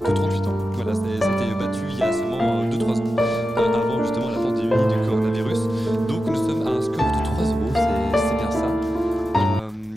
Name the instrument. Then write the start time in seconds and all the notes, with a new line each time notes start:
grand piano
0.05 G2 A#4
0.47 G3
0.86 A3
1.21 G3 D5
1.61 D4
2.01 F4 E5
2.40 A#2 F5
2.80 A3
3.18 A#3 D5
3.57 A3 A#4
3.99 D4
4.36 F4
4.71 A2 C5
5.12 A3
5.51 A#3
5.87 A3
6.27 E4
6.66 G4
6.99 D2 A5
7.39 A3
7.75 A#3 F5
8.14 A3 D5
8.55 E4
8.95 F4
9.35 G2 A#5